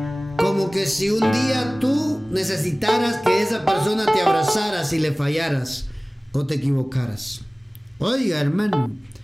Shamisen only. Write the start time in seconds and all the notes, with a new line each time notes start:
Already playing: D5
0.39 A#4
1.22 A4
1.83 G#4
1.98 G4
2.88 A4
3.26 A#4
3.67 A4
4.08 A4
4.27 G4
4.48 A4
8.73 A4